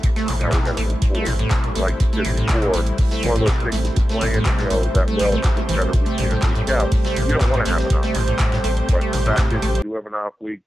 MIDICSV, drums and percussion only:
0, 0, Header, 1, 2, 480
1, 0, Start_track
1, 0, Key_signature, 0, "minor"
1, 0, Tempo, 491803
1, 33, Time_signature, 4, 2, 24, 8
1, 9586, End_track
2, 0, Start_track
2, 0, Title_t, "Drums"
2, 32, Note_on_c, 9, 42, 83
2, 33, Note_on_c, 9, 36, 118
2, 34, Note_off_c, 9, 42, 0
2, 34, Note_on_c, 9, 42, 79
2, 131, Note_off_c, 9, 36, 0
2, 132, Note_off_c, 9, 42, 0
2, 159, Note_on_c, 9, 38, 46
2, 159, Note_on_c, 9, 42, 37
2, 256, Note_off_c, 9, 38, 0
2, 256, Note_off_c, 9, 42, 0
2, 274, Note_on_c, 9, 39, 37
2, 274, Note_on_c, 9, 46, 107
2, 275, Note_on_c, 9, 42, 69
2, 372, Note_off_c, 9, 39, 0
2, 372, Note_off_c, 9, 42, 0
2, 372, Note_off_c, 9, 46, 0
2, 399, Note_on_c, 9, 42, 51
2, 496, Note_off_c, 9, 42, 0
2, 513, Note_on_c, 9, 38, 113
2, 513, Note_on_c, 9, 39, 118
2, 513, Note_on_c, 9, 42, 75
2, 514, Note_on_c, 9, 36, 121
2, 518, Note_off_c, 9, 42, 0
2, 518, Note_on_c, 9, 42, 82
2, 610, Note_off_c, 9, 38, 0
2, 611, Note_off_c, 9, 36, 0
2, 611, Note_off_c, 9, 39, 0
2, 615, Note_off_c, 9, 42, 0
2, 638, Note_on_c, 9, 38, 57
2, 638, Note_on_c, 9, 42, 35
2, 736, Note_off_c, 9, 38, 0
2, 736, Note_off_c, 9, 42, 0
2, 753, Note_on_c, 9, 46, 102
2, 754, Note_on_c, 9, 42, 60
2, 850, Note_off_c, 9, 46, 0
2, 851, Note_off_c, 9, 42, 0
2, 878, Note_on_c, 9, 42, 53
2, 976, Note_off_c, 9, 42, 0
2, 994, Note_on_c, 9, 36, 118
2, 994, Note_on_c, 9, 42, 77
2, 995, Note_off_c, 9, 42, 0
2, 995, Note_on_c, 9, 42, 89
2, 1091, Note_off_c, 9, 36, 0
2, 1092, Note_off_c, 9, 42, 0
2, 1116, Note_on_c, 9, 42, 42
2, 1119, Note_off_c, 9, 42, 0
2, 1119, Note_on_c, 9, 42, 35
2, 1217, Note_off_c, 9, 42, 0
2, 1222, Note_on_c, 9, 42, 60
2, 1234, Note_on_c, 9, 38, 42
2, 1234, Note_on_c, 9, 46, 98
2, 1319, Note_off_c, 9, 42, 0
2, 1331, Note_off_c, 9, 46, 0
2, 1332, Note_off_c, 9, 38, 0
2, 1359, Note_on_c, 9, 42, 53
2, 1456, Note_off_c, 9, 42, 0
2, 1469, Note_on_c, 9, 38, 107
2, 1473, Note_on_c, 9, 39, 116
2, 1474, Note_on_c, 9, 36, 124
2, 1474, Note_on_c, 9, 42, 71
2, 1475, Note_off_c, 9, 42, 0
2, 1475, Note_on_c, 9, 42, 79
2, 1567, Note_off_c, 9, 38, 0
2, 1571, Note_off_c, 9, 36, 0
2, 1571, Note_off_c, 9, 39, 0
2, 1573, Note_off_c, 9, 42, 0
2, 1598, Note_on_c, 9, 42, 35
2, 1696, Note_off_c, 9, 42, 0
2, 1712, Note_on_c, 9, 46, 102
2, 1714, Note_on_c, 9, 42, 73
2, 1810, Note_off_c, 9, 46, 0
2, 1812, Note_off_c, 9, 42, 0
2, 1837, Note_on_c, 9, 42, 51
2, 1935, Note_off_c, 9, 42, 0
2, 1952, Note_on_c, 9, 42, 76
2, 1953, Note_on_c, 9, 36, 121
2, 1958, Note_off_c, 9, 42, 0
2, 1958, Note_on_c, 9, 42, 82
2, 2051, Note_off_c, 9, 36, 0
2, 2055, Note_off_c, 9, 42, 0
2, 2077, Note_on_c, 9, 42, 35
2, 2083, Note_off_c, 9, 42, 0
2, 2083, Note_on_c, 9, 42, 40
2, 2181, Note_off_c, 9, 42, 0
2, 2192, Note_on_c, 9, 46, 107
2, 2193, Note_on_c, 9, 42, 66
2, 2290, Note_off_c, 9, 42, 0
2, 2290, Note_off_c, 9, 46, 0
2, 2317, Note_on_c, 9, 42, 50
2, 2415, Note_off_c, 9, 42, 0
2, 2426, Note_on_c, 9, 38, 121
2, 2431, Note_on_c, 9, 42, 86
2, 2432, Note_off_c, 9, 42, 0
2, 2432, Note_on_c, 9, 39, 121
2, 2432, Note_on_c, 9, 42, 75
2, 2433, Note_on_c, 9, 36, 121
2, 2524, Note_off_c, 9, 38, 0
2, 2530, Note_off_c, 9, 39, 0
2, 2530, Note_off_c, 9, 42, 0
2, 2531, Note_off_c, 9, 36, 0
2, 2556, Note_on_c, 9, 42, 42
2, 2557, Note_off_c, 9, 42, 0
2, 2557, Note_on_c, 9, 42, 34
2, 2654, Note_off_c, 9, 42, 0
2, 2670, Note_on_c, 9, 46, 105
2, 2673, Note_on_c, 9, 42, 57
2, 2768, Note_off_c, 9, 46, 0
2, 2771, Note_off_c, 9, 42, 0
2, 2796, Note_on_c, 9, 42, 48
2, 2797, Note_off_c, 9, 42, 0
2, 2797, Note_on_c, 9, 42, 40
2, 2895, Note_off_c, 9, 42, 0
2, 2908, Note_on_c, 9, 46, 86
2, 2912, Note_on_c, 9, 42, 77
2, 2913, Note_on_c, 9, 36, 123
2, 3005, Note_off_c, 9, 46, 0
2, 3009, Note_off_c, 9, 42, 0
2, 3010, Note_off_c, 9, 36, 0
2, 3036, Note_on_c, 9, 38, 54
2, 3037, Note_on_c, 9, 42, 33
2, 3134, Note_off_c, 9, 38, 0
2, 3135, Note_off_c, 9, 42, 0
2, 3151, Note_on_c, 9, 46, 106
2, 3155, Note_on_c, 9, 42, 68
2, 3249, Note_off_c, 9, 46, 0
2, 3252, Note_off_c, 9, 42, 0
2, 3277, Note_on_c, 9, 42, 50
2, 3374, Note_off_c, 9, 42, 0
2, 3391, Note_on_c, 9, 42, 82
2, 3392, Note_off_c, 9, 42, 0
2, 3392, Note_on_c, 9, 36, 121
2, 3392, Note_on_c, 9, 38, 114
2, 3392, Note_on_c, 9, 39, 105
2, 3392, Note_on_c, 9, 42, 69
2, 3489, Note_off_c, 9, 38, 0
2, 3489, Note_off_c, 9, 39, 0
2, 3489, Note_off_c, 9, 42, 0
2, 3490, Note_off_c, 9, 36, 0
2, 3516, Note_on_c, 9, 42, 35
2, 3614, Note_off_c, 9, 42, 0
2, 3628, Note_on_c, 9, 42, 62
2, 3631, Note_on_c, 9, 46, 104
2, 3638, Note_on_c, 9, 38, 52
2, 3726, Note_off_c, 9, 42, 0
2, 3729, Note_off_c, 9, 46, 0
2, 3735, Note_off_c, 9, 38, 0
2, 3749, Note_on_c, 9, 38, 36
2, 3756, Note_on_c, 9, 42, 52
2, 3847, Note_off_c, 9, 38, 0
2, 3853, Note_off_c, 9, 42, 0
2, 3868, Note_on_c, 9, 42, 89
2, 3871, Note_off_c, 9, 42, 0
2, 3871, Note_on_c, 9, 42, 75
2, 3872, Note_on_c, 9, 36, 122
2, 3968, Note_off_c, 9, 42, 0
2, 3969, Note_off_c, 9, 36, 0
2, 3995, Note_on_c, 9, 42, 33
2, 3999, Note_on_c, 9, 38, 49
2, 4093, Note_off_c, 9, 42, 0
2, 4097, Note_off_c, 9, 38, 0
2, 4111, Note_on_c, 9, 39, 34
2, 4111, Note_on_c, 9, 46, 106
2, 4113, Note_on_c, 9, 42, 64
2, 4208, Note_off_c, 9, 39, 0
2, 4209, Note_off_c, 9, 46, 0
2, 4210, Note_off_c, 9, 42, 0
2, 4236, Note_on_c, 9, 42, 49
2, 4334, Note_off_c, 9, 42, 0
2, 4346, Note_on_c, 9, 42, 85
2, 4348, Note_on_c, 9, 38, 118
2, 4351, Note_off_c, 9, 42, 0
2, 4351, Note_on_c, 9, 36, 122
2, 4351, Note_on_c, 9, 39, 113
2, 4351, Note_on_c, 9, 42, 74
2, 4445, Note_off_c, 9, 38, 0
2, 4448, Note_off_c, 9, 39, 0
2, 4448, Note_off_c, 9, 42, 0
2, 4449, Note_off_c, 9, 36, 0
2, 4475, Note_on_c, 9, 42, 33
2, 4478, Note_on_c, 9, 38, 50
2, 4573, Note_off_c, 9, 42, 0
2, 4575, Note_off_c, 9, 38, 0
2, 4591, Note_on_c, 9, 46, 102
2, 4592, Note_on_c, 9, 42, 56
2, 4688, Note_off_c, 9, 46, 0
2, 4690, Note_off_c, 9, 42, 0
2, 4716, Note_on_c, 9, 42, 48
2, 4814, Note_off_c, 9, 42, 0
2, 4829, Note_on_c, 9, 42, 63
2, 4831, Note_off_c, 9, 42, 0
2, 4831, Note_on_c, 9, 36, 118
2, 4831, Note_on_c, 9, 42, 76
2, 4928, Note_off_c, 9, 42, 0
2, 4929, Note_off_c, 9, 36, 0
2, 4956, Note_on_c, 9, 42, 35
2, 5053, Note_off_c, 9, 42, 0
2, 5070, Note_on_c, 9, 46, 102
2, 5074, Note_on_c, 9, 38, 44
2, 5074, Note_on_c, 9, 42, 64
2, 5167, Note_off_c, 9, 46, 0
2, 5172, Note_off_c, 9, 38, 0
2, 5172, Note_off_c, 9, 42, 0
2, 5195, Note_on_c, 9, 42, 49
2, 5293, Note_off_c, 9, 42, 0
2, 5308, Note_on_c, 9, 38, 111
2, 5309, Note_on_c, 9, 42, 79
2, 5310, Note_off_c, 9, 42, 0
2, 5310, Note_on_c, 9, 39, 103
2, 5310, Note_on_c, 9, 42, 70
2, 5312, Note_on_c, 9, 36, 122
2, 5406, Note_off_c, 9, 38, 0
2, 5408, Note_off_c, 9, 39, 0
2, 5408, Note_off_c, 9, 42, 0
2, 5409, Note_off_c, 9, 36, 0
2, 5436, Note_on_c, 9, 42, 35
2, 5534, Note_off_c, 9, 42, 0
2, 5552, Note_on_c, 9, 46, 105
2, 5555, Note_on_c, 9, 42, 60
2, 5649, Note_off_c, 9, 46, 0
2, 5653, Note_off_c, 9, 42, 0
2, 5677, Note_on_c, 9, 42, 50
2, 5774, Note_off_c, 9, 42, 0
2, 5791, Note_on_c, 9, 42, 76
2, 5792, Note_off_c, 9, 42, 0
2, 5792, Note_on_c, 9, 36, 114
2, 5792, Note_on_c, 9, 42, 82
2, 5889, Note_off_c, 9, 36, 0
2, 5890, Note_off_c, 9, 42, 0
2, 5912, Note_on_c, 9, 42, 46
2, 5917, Note_off_c, 9, 42, 0
2, 5917, Note_on_c, 9, 42, 34
2, 6014, Note_off_c, 9, 42, 0
2, 6031, Note_on_c, 9, 46, 101
2, 6035, Note_on_c, 9, 42, 67
2, 6129, Note_off_c, 9, 46, 0
2, 6133, Note_off_c, 9, 42, 0
2, 6157, Note_on_c, 9, 42, 49
2, 6254, Note_off_c, 9, 42, 0
2, 6268, Note_on_c, 9, 38, 114
2, 6268, Note_on_c, 9, 42, 89
2, 6271, Note_off_c, 9, 42, 0
2, 6271, Note_on_c, 9, 39, 108
2, 6271, Note_on_c, 9, 42, 75
2, 6272, Note_on_c, 9, 36, 123
2, 6366, Note_off_c, 9, 38, 0
2, 6368, Note_off_c, 9, 39, 0
2, 6369, Note_off_c, 9, 42, 0
2, 6370, Note_off_c, 9, 36, 0
2, 6396, Note_on_c, 9, 42, 32
2, 6399, Note_off_c, 9, 42, 0
2, 6399, Note_on_c, 9, 42, 46
2, 6496, Note_off_c, 9, 42, 0
2, 6511, Note_on_c, 9, 42, 66
2, 6511, Note_on_c, 9, 46, 96
2, 6609, Note_off_c, 9, 42, 0
2, 6609, Note_off_c, 9, 46, 0
2, 6633, Note_on_c, 9, 42, 40
2, 6636, Note_off_c, 9, 42, 0
2, 6636, Note_on_c, 9, 42, 51
2, 6734, Note_off_c, 9, 42, 0
2, 6749, Note_on_c, 9, 46, 74
2, 6752, Note_on_c, 9, 36, 112
2, 6752, Note_on_c, 9, 42, 76
2, 6847, Note_off_c, 9, 46, 0
2, 6849, Note_off_c, 9, 42, 0
2, 6850, Note_off_c, 9, 36, 0
2, 6877, Note_on_c, 9, 42, 35
2, 6881, Note_on_c, 9, 38, 58
2, 6974, Note_off_c, 9, 42, 0
2, 6979, Note_off_c, 9, 38, 0
2, 6992, Note_on_c, 9, 42, 65
2, 6993, Note_on_c, 9, 46, 100
2, 7090, Note_off_c, 9, 42, 0
2, 7090, Note_off_c, 9, 46, 0
2, 7118, Note_on_c, 9, 42, 49
2, 7119, Note_off_c, 9, 42, 0
2, 7119, Note_on_c, 9, 42, 40
2, 7216, Note_off_c, 9, 42, 0
2, 7230, Note_on_c, 9, 38, 116
2, 7233, Note_on_c, 9, 36, 121
2, 7233, Note_on_c, 9, 39, 102
2, 7233, Note_on_c, 9, 42, 91
2, 7328, Note_off_c, 9, 38, 0
2, 7330, Note_off_c, 9, 36, 0
2, 7330, Note_off_c, 9, 39, 0
2, 7331, Note_off_c, 9, 42, 0
2, 7357, Note_on_c, 9, 42, 34
2, 7454, Note_off_c, 9, 42, 0
2, 7461, Note_on_c, 9, 38, 49
2, 7470, Note_on_c, 9, 42, 71
2, 7472, Note_on_c, 9, 46, 101
2, 7558, Note_off_c, 9, 38, 0
2, 7568, Note_off_c, 9, 42, 0
2, 7570, Note_off_c, 9, 46, 0
2, 7597, Note_on_c, 9, 42, 52
2, 7602, Note_on_c, 9, 38, 42
2, 7695, Note_off_c, 9, 42, 0
2, 7699, Note_off_c, 9, 38, 0
2, 7712, Note_on_c, 9, 42, 78
2, 7713, Note_on_c, 9, 36, 112
2, 7810, Note_off_c, 9, 42, 0
2, 7811, Note_off_c, 9, 36, 0
2, 7836, Note_on_c, 9, 38, 52
2, 7837, Note_on_c, 9, 42, 34
2, 7934, Note_off_c, 9, 38, 0
2, 7934, Note_off_c, 9, 42, 0
2, 7950, Note_on_c, 9, 42, 61
2, 7951, Note_on_c, 9, 39, 34
2, 7952, Note_on_c, 9, 46, 101
2, 8047, Note_off_c, 9, 42, 0
2, 8049, Note_off_c, 9, 39, 0
2, 8049, Note_off_c, 9, 46, 0
2, 8077, Note_on_c, 9, 42, 51
2, 8175, Note_off_c, 9, 42, 0
2, 8188, Note_on_c, 9, 38, 109
2, 8189, Note_on_c, 9, 42, 95
2, 8192, Note_off_c, 9, 42, 0
2, 8192, Note_on_c, 9, 39, 111
2, 8192, Note_on_c, 9, 42, 75
2, 8194, Note_on_c, 9, 36, 118
2, 8286, Note_off_c, 9, 38, 0
2, 8290, Note_off_c, 9, 39, 0
2, 8290, Note_off_c, 9, 42, 0
2, 8291, Note_off_c, 9, 36, 0
2, 8317, Note_on_c, 9, 42, 34
2, 8323, Note_on_c, 9, 38, 53
2, 8415, Note_off_c, 9, 42, 0
2, 8420, Note_off_c, 9, 38, 0
2, 8433, Note_on_c, 9, 46, 95
2, 8440, Note_on_c, 9, 42, 64
2, 8530, Note_off_c, 9, 46, 0
2, 8537, Note_off_c, 9, 42, 0
2, 8558, Note_on_c, 9, 42, 52
2, 8656, Note_off_c, 9, 42, 0
2, 8673, Note_on_c, 9, 42, 74
2, 8674, Note_on_c, 9, 36, 112
2, 8677, Note_off_c, 9, 42, 0
2, 8677, Note_on_c, 9, 42, 88
2, 8772, Note_off_c, 9, 36, 0
2, 8774, Note_off_c, 9, 42, 0
2, 8796, Note_on_c, 9, 42, 38
2, 8797, Note_off_c, 9, 42, 0
2, 8797, Note_on_c, 9, 42, 34
2, 8895, Note_off_c, 9, 42, 0
2, 8905, Note_on_c, 9, 38, 44
2, 8911, Note_on_c, 9, 42, 63
2, 8912, Note_on_c, 9, 46, 100
2, 9003, Note_off_c, 9, 38, 0
2, 9009, Note_off_c, 9, 42, 0
2, 9009, Note_off_c, 9, 46, 0
2, 9037, Note_on_c, 9, 42, 51
2, 9135, Note_off_c, 9, 42, 0
2, 9147, Note_on_c, 9, 38, 104
2, 9151, Note_on_c, 9, 39, 108
2, 9151, Note_on_c, 9, 42, 75
2, 9154, Note_on_c, 9, 36, 117
2, 9245, Note_off_c, 9, 38, 0
2, 9249, Note_off_c, 9, 39, 0
2, 9249, Note_off_c, 9, 42, 0
2, 9251, Note_off_c, 9, 36, 0
2, 9277, Note_on_c, 9, 42, 36
2, 9374, Note_off_c, 9, 42, 0
2, 9392, Note_on_c, 9, 46, 100
2, 9395, Note_on_c, 9, 42, 60
2, 9489, Note_off_c, 9, 46, 0
2, 9493, Note_off_c, 9, 42, 0
2, 9518, Note_on_c, 9, 42, 55
2, 9586, Note_off_c, 9, 42, 0
2, 9586, End_track
0, 0, End_of_file